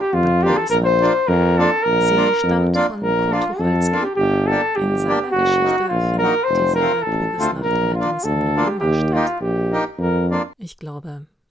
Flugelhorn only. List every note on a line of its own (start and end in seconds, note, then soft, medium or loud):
0.01 0.15 G4 medium
0.14 0.44 F4 loud
0.43 0.58 G4 loud
0.56 0.69 A4 medium
0.70 0.77 A#4 loud
0.84 1.29 C5 loud
1.27 1.59 A#4 medium
1.57 1.85 A4 loud
1.83 2.73 A#4 loud
3.02 3.34 A#4 loud
3.33 3.61 F4 medium
3.59 4.04 A4 medium
4.03 4.15 G4 medium
4.16 4.48 G4 loud
4.46 4.77 A4 medium
4.76 5.30 G4 medium
5.31 5.86 F#4 loud
5.88 6.18 F4 medium
6.18 6.45 A#4 loud
6.44 6.74 C5 loud
6.74 7.04 A#4 loud
7.02 7.49 A4 medium
7.62 7.93 A#4 loud
7.94 8.25 F4 medium
8.23 8.69 A4 loud
8.67 8.79 G4 medium
8.79 9.14 G4 medium
9.13 9.40 F4 medium
9.41 9.82 G4 medium
9.99 10.27 A#4 medium